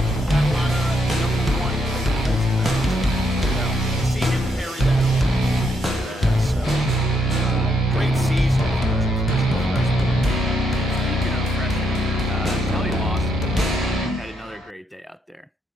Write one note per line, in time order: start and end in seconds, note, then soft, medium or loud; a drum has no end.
0.00 0.10 A2 loud
0.11 0.29 B0 medium
0.11 0.30 B1 medium
0.30 0.49 D1 loud
0.30 0.49 D2 loud
0.30 kick loud
0.30 open hi-hat medium
0.50 1.44 B0 loud
0.50 1.47 B1 loud
0.50 snare soft
0.69 open hi-hat medium
1.08 snare loud
1.08 open hi-hat medium
1.47 2.02 C1 loud
1.47 2.06 C2 loud
1.47 kick loud
1.47 open hi-hat medium
1.86 open hi-hat medium
2.06 2.25 B0 loud
2.06 2.25 B1 loud
2.06 kick loud
2.25 2.62 A1 loud
2.25 2.65 A2 loud
2.25 kick loud
2.25 open hi-hat medium
2.64 2.83 C1 medium
2.64 2.84 C2 loud
2.64 snare loud
2.64 open hi-hat medium
2.84 3.03 F#1 medium
2.84 3.04 F#2 loud
2.84 kick loud
3.03 3.40 B0 medium
3.03 3.42 B1 loud
3.03 kick loud
3.03 open hi-hat medium
3.42 3.98 B0 loud
3.42 4.00 B1 loud
3.42 kick loud
3.42 open hi-hat loud
3.81 open hi-hat medium
4.02 4.21 B0 medium
4.02 4.21 B1 medium
4.20 4.59 B0 medium
4.20 4.54 B1 medium
4.20 snare loud
4.20 open hi-hat medium
4.61 open hi-hat medium
4.80 5.18 C1 loud
4.80 5.20 C2 loud
4.80 kick loud
5.00 open hi-hat medium
5.21 5.59 B0 loud
5.21 5.61 B1 loud
5.21 kick loud
5.41 open hi-hat medium
5.62 6.00 B0 medium
5.62 5.95 B1 medium
5.82 snare loud
5.82 open hi-hat medium
6.23 6.42 A1 medium
6.23 6.43 A2 loud
6.23 kick loud
6.23 open hi-hat medium
6.45 6.64 B0 medium
6.45 6.64 B1 medium
6.64 6.85 D1 loud
6.64 6.84 D2 loud
6.64 snare medium
6.86 7.90 B0 medium
6.86 7.92 B1 loud
6.86 snare medium
7.30 snare medium
7.50 high tom medium
7.93 8.57 C1 loud
7.93 8.58 C2 loud
7.93 high tom medium
8.15 mid tom medium
8.37 kick loud
8.59 8.81 B0 loud
8.59 8.81 B1 loud
8.59 mid tom medium
8.82 9.26 A1 loud
8.82 9.27 A2 loud
8.82 mid tom loud
9.28 9.51 C1 medium
9.28 9.51 C2 loud
9.28 mid tom loud
9.51 9.75 F#1 medium
9.51 9.75 F#2 medium
9.51 floor tom medium
9.76 10.21 B0 medium
9.76 10.23 B1 loud
9.76 floor tom loud
9.99 floor tom medium
10.23 13.41 B0 medium
10.23 13.55 B1 loud
10.23 13.56 F#2 loud
10.23 13.57 B2 loud
10.23 kick loud
10.23 crash medium
10.27 13.58 F#3 loud
10.27 13.59 D#4 loud
10.73 kick medium
10.73 crash soft
10.97 crash soft
11.22 kick medium
11.22 crash soft
11.46 crash medium
11.70 kick medium
11.70 crash medium
11.95 crash medium
12.19 kick medium
12.19 crash soft
12.46 snare loud
12.68 high tom loud
12.92 mid tom loud
13.17 mid tom loud
13.42 floor tom loud
13.55 13.98 B0 loud
13.55 14.00 B1 medium
13.55 14.01 F#2 loud
13.55 14.01 B2 loud
13.55 14.02 F#3 medium
13.55 14.02 D#4 loud
13.55 kick loud
13.55 snare loud
13.55 crash loud